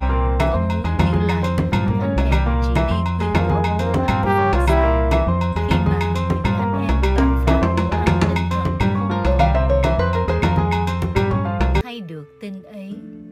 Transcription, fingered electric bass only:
0.00 0.49 C2 medium
0.54 0.82 F2 medium
0.84 0.98 E2 medium
0.99 1.67 F2 loud
1.72 2.13 G2 medium
2.16 2.85 C2 medium
2.90 3.32 F2 medium
3.34 4.03 F2 loud
4.09 4.50 G2 medium
4.52 5.21 C2 medium
5.27 5.54 F2 loud
5.55 5.69 E2 medium
5.70 6.39 F2 loud
6.44 6.86 G2 medium
6.89 7.57 C2 loud
7.62 7.89 F2 medium
7.92 8.05 E2 medium
8.07 8.75 F2 medium
8.80 9.21 G2 medium
9.25 9.93 C2 medium
9.98 10.25 F2 medium
10.27 10.41 E2 medium
10.42 11.10 F2 medium
11.16 11.57 G2 medium
11.60 11.81 C2 loud

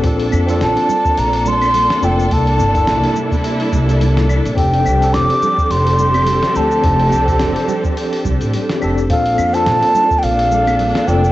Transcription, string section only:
0.00 4.53 A#3 medium
0.00 9.06 D4 medium
0.00 4.53 A4 medium
2.30 4.55 C3 medium
2.30 4.55 G3 medium
2.30 4.55 E4 loud
4.57 9.06 F3 medium
4.57 9.06 C4 medium
4.57 9.06 G4 medium
4.57 9.06 A4 medium
9.09 11.32 A#3 medium
9.09 11.32 D4 medium
9.09 11.32 A4 medium

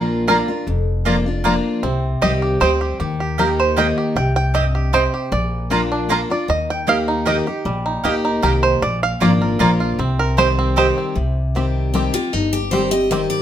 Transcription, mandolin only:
0.28 0.37 A#3 medium
0.28 0.37 F4 medium
0.28 0.38 D5 medium
0.28 0.38 A#5 loud
1.05 1.15 A#3 medium
1.05 1.15 F4 medium
1.05 1.15 D5 medium
1.05 1.15 A#5 medium
1.44 1.54 A#3 loud
1.44 1.54 F4 medium
1.44 1.54 D5 medium
1.44 1.54 A#5 medium
2.22 2.31 C4 medium
2.22 2.31 G4 medium
2.22 2.31 D#5 medium
2.22 2.32 G5 medium
2.60 2.70 C4 medium
2.60 2.70 G4 loud
2.60 2.70 D#5 loud
2.60 2.70 G5 loud
3.38 3.47 A#3 medium
3.38 3.48 G4 medium
3.38 3.48 D#5 medium
3.38 3.48 G5 loud
3.76 3.86 A#3 medium
3.76 3.86 G4 loud
3.76 3.87 D#5 medium
3.76 3.87 G5 loud
4.54 4.64 C4 medium
4.54 4.64 G4 medium
4.54 4.64 D#5 medium
4.54 4.64 G5 medium
4.93 5.03 C4 medium
4.93 5.03 G4 medium
4.93 5.03 D#5 loud
4.93 5.03 G5 loud
5.71 5.80 A#3 medium
5.71 5.80 F4 medium
5.71 5.81 D5 medium
5.71 5.81 A#5 loud
6.09 6.19 A#3 medium
6.09 6.19 F4 medium
6.09 6.20 D5 loud
6.09 6.20 A#5 loud
6.87 6.97 A#3 medium
6.87 6.97 G4 medium
6.87 6.97 D#5 loud
6.87 6.97 G5 medium
7.26 7.36 A#3 medium
7.26 7.36 G4 medium
7.26 7.36 D#5 loud
7.26 7.36 G5 loud
8.04 8.14 A#3 medium
8.04 8.14 G4 medium
8.04 8.14 D#5 medium
8.04 8.14 G5 medium
8.42 8.52 A#3 medium
8.42 8.53 G4 medium
8.42 8.53 D#5 medium
8.42 8.53 G5 loud
9.20 9.30 A#3 medium
9.20 9.31 F4 medium
9.20 9.31 D5 medium
9.20 9.31 A#5 loud
9.59 9.69 A#3 loud
9.59 9.70 F4 loud
9.59 9.70 D5 loud
9.59 9.70 A#5 loud
10.37 10.47 C4 medium
10.37 10.47 G4 medium
10.37 10.48 D#5 medium
10.37 10.48 G5 loud
10.76 10.86 C4 medium
10.76 10.86 G4 loud
10.76 10.87 D#5 loud
10.76 10.87 G5 loud

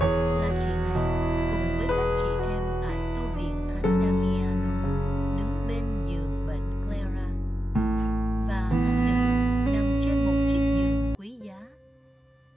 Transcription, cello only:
0.02 0.52 G#4 medium
0.50 0.99 F#4 medium
0.97 1.92 E4 medium
1.91 2.40 G#4 medium
2.39 2.90 F#4 medium
2.89 3.38 E4 medium
3.36 3.84 D4 medium
3.85 7.23 C#4 medium
8.71 9.67 B3 loud
9.66 11.15 C#4 medium

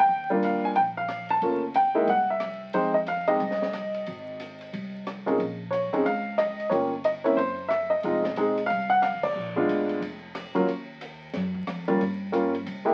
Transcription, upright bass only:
0.09 0.59 D#2 medium
0.63 muted upright bass stroke soft
0.76 1.39 A#1 medium
1.41 2.04 G1 medium
2.07 2.70 C2 medium
2.74 3.37 F2 medium
3.40 4.03 C2 medium
4.08 4.70 G#1 medium
4.73 5.36 C2 medium
5.38 5.89 A#1 medium
5.93 6.04 B1 medium
6.05 6.68 C#2 medium
6.71 7.34 G1 medium
7.37 8.00 F#1 medium
8.04 8.35 F1 medium
8.36 8.67 E1 medium
8.70 9.11 C2 medium
9.14 9.24 D#2 medium
9.25 9.35 C2 medium
9.35 9.66 A#1 medium
9.68 9.99 A1 medium
10.00 10.51 F1 medium
10.55 muted upright bass stroke soft
10.67 11.30 D#2 medium
11.35 11.65 F#2 medium
11.68 11.98 F2 medium
12.00 12.63 G2 loud
12.66 12.93 C2 medium

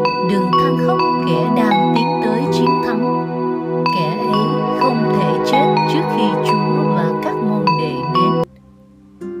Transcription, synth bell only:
0.05 0.50 B5 loud
0.53 0.98 C#6 medium
0.99 1.67 B5 medium
1.71 1.94 G#5 medium
1.96 2.63 A#5 medium
2.67 3.34 B5 medium
3.86 4.31 B5 loud
4.33 4.78 C#6 medium
4.81 5.49 B5 medium
5.53 5.76 G#5 medium
5.77 6.44 A#5 loud
6.49 7.16 B5 medium
7.67 8.12 B5 loud
8.15 8.44 C#6 medium

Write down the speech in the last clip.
đừng than khóc kẻ đang tiến tới chiến thắng. Kẻ ấy không thể chết trước khi chúa và các môn đệ đến.